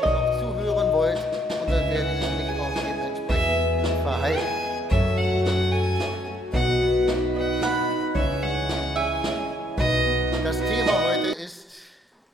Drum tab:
RD |x--x-----|---------|---------|---------|
HH |---------|x--x--x--|x--x--x--|x--x--x--|
SD |------ooo|---o--o--|---o--o--|---o--o--|
BD |o--------|o--------|o--------|o--------|

RD |---------|---------|---------|
HH |x--x--x--|x--x--x--|x--x--x--|
SD |---o--o--|---o--o--|---o--o--|
BD |o--------|o--------|o--------|